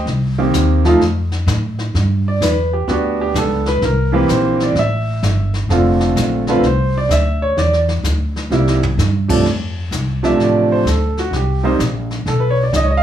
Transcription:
0.06 C2, brush sweep, snare
0.38 D#3 A#3 C4 G4
0.51 D#2, snare, hi-hat pedal
0.85 F3 A3 D#4 F4, snare
1.00 F2, brush sweep, snare
1.32 snare
1.47 A2, snare, hi-hat pedal
1.79 snare
1.94 G2, brush sweep, snare
2.28 D5
2.41 E2 B4, snare, hi-hat pedal
2.73 G4
2.88 D2 B3 D4 F#4 G4, brush sweep, snare
3.22 G4
3.34 C#2 A4, snare, hi-hat pedal
3.66 B4, snare
3.82 C2 A#4, brush sweep, snare
4.12 E3 A#3 C4 G4 B4
4.28 A#1 C5, snare, hi-hat pedal
4.60 D5, snare
4.75 A1 E5, brush sweep, snare
5.23 G1, snare, hi-hat pedal
5.54 snare
5.69 F1 D3 A3 C4 F4, brush sweep, snare
6.00 snare
6.16 A#1, snare, hi-hat pedal
6.47 D3 A3 C4 F4 B4, snare
6.63 C2 C5, brush sweep, snare
6.98 D5
7.09 D2 E5, snare, hi-hat pedal
7.42 C#5
7.57 E2 D5, brush sweep, snare
7.73 snare
7.88 snare
8.03 D2, snare, hi-hat pedal
8.36 snare
8.50 C2 C3 G3 A#3 E4, snare
8.67 snare
8.83 floor tom
8.98 G2, snare, hi-hat pedal
9.28 C3 F3 A3 D4, kick, crash
9.45 F2, brush sweep, snare
9.91 C2, snare, hi-hat pedal
10.23 C3 F3 A3 D4 E5, snare
10.37 A1, brush sweep, snare
10.42 D5
10.72 C5
10.85 D2 A4, snare, hi-hat pedal
11.17 F#4, snare
11.31 C2, brush sweep, snare
11.36 G4
11.63 C3 G3 A#3 D#4 C5
11.79 A#1, snare, hi-hat pedal
12.11 snare
12.26 B1 A4, brush sweep, snare
12.40 B4
12.50 C#5
12.63 D5
12.73 C#2 D#5, snare, hi-hat pedal
12.84 C#5
12.91 D#5
12.97 F5

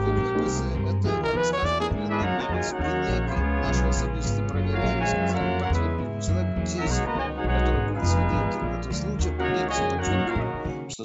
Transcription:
Already playing: G#1 C3 G#3 A#3 G4
0.06 G#3 A#3 C4 D#4 G4
0.16 A#1 G#3 C4 G4 A#4
0.35 G#3 A#3 C4 D#4 G4
0.45 C2 G#3 C4 G4 A#4
0.75 G2 G#3 C4 G4 A#4
1.03 F2 D#3 F3 G#3 B3 D#4 F4 G4 G#4
1.15 D#2
1.24 B1 A#4
1.33 D#2 F3 B3 D#4 G#4
1.37 B4
1.53 C#5
1.62 E2 D3 E3 A#3 D4 E4 G#4 D5
1.80 G#3 B3 D4 E4 G#4 A#4
1.91 G#2 E3 A#3 D4 G#4
2.09 G#3 B3 D4 E4 G#4 B4 E5
2.20 F#2 C#3 D#3 F#3 A#3 C#4 D#4 F#4 A#4 C#5 F#5
2.38 C#3 F#3 A#3 F#4 C#5 D#5 A#5, muted upright bass stroke
2.49 F2 D#3 G#3 A#3 C#4 F#4
2.53 F4 A#4 C#5 G#5
2.67 A#3 C#4 D#4 F#4 C#5, muted upright bass stroke
2.71 A#4 F#5
2.79 D#2 D#3 A#3 C#4 D#4 F#4 A#4 C#5 F#5
3.07 A#1 D#3 A#3 C#4 F#4
3.28 F3 G#3 B3 C#4 F4 G#4 C#5
3.36 C#2 C#3 G#3 B3 F4
3.41 G#3
3.66 B1 C#3 G#3 B3 F4
3.96 A#1 C#3 G#3 B3 F4
4.24 G#1 C#3 G#3 B3 F4
4.53 F#1 F#3 A#3 C#4
4.57 F4
4.72 A#3 C#4 F4 F#4 A#4 F5
4.82 A#1 F#3 A#3 C#4
4.86 F4
5.01 C#3 F3 G#3 F#4 C#5 F5 G#5
5.12 F#2 F#3 A#3 C#4 F4
5.31 A#3 C#4 F4 F#4 A#4 F#5
5.40 F2 F#3 A#3 C#4 F4
5.60 A#3 C#4 F4 F#4 A#4 F#5
5.70 E2 C#3 G#3 B3 C#4 E4 G#4 B4 E5
5.76 G#3 B3 E4
5.98 G#2 C#3 G#3 B3 E4
6.27 F#2 E3 F#3 A#3 C#4
6.56 E2 F#2 E3 A#3 C#4
6.76 A#3 C#4 E4 F#4 A#4 E5
6.83 B1 B2 D#3 G#3 C#4
6.88 G#3 B3 D#4 F#4 G#4 C#5 F#5
7.04 A#3 F#4 B4 D#5 A#5, muted upright bass stroke
7.14 C#2 B2 D#3 G#3 C#4 D#5
7.18 G#2 D#3 G#3 F#4 C#5 G#5
7.36 G#3 D#4 F#4 G#4 C#5 F#5
7.43 B1 B2 D#3 G#3 C#4 D#4 G#4 C#5 F#5
7.49 G#3 D#4 F#4
7.73 G#1 B2 D#3 G#3 C#4
7.95 G#3 B3 D#4 F4 G#4 B4 F5
8.02 F1 F3 B3 D#4 F4 G#4
8.06 D#3
8.30 G#1 F3 B3 D#4 G#4
8.50 muted upright bass stroke
8.59 A#1 A#2 D3 F3 G#3 D4
8.64 A#3
8.90 D2 A#2 F3 G#3 D4
9.18 D#2 C#3 D#3 F#3 A#3 C#4 D#4 F#4
9.37 A#3 C#4 D#4 F#4 A#4 C#5 F#5
9.48 C#2 D#3 A#3 C#4 F#4
9.67 A#2 C#3 G#3 F#4 C#5 D#5 G#5
9.77 F2 D#3 A#3 C#4 F#4
9.96 A#3 C#4 D#4 F#4 A#4 C#5 F#5
10.06 F#2 D#3 A#3 C#4 F#4
10.24 C#4 F4 F#4 A#4 F5, muted upright bass stroke
10.35 A#2 D#3 F#3 A#3 C#4 D#4 F#4 A#4 D#5
10.40 C#4
10.53 muted upright bass stroke
10.64 C#3 D#3 A#3 C#4 F#4

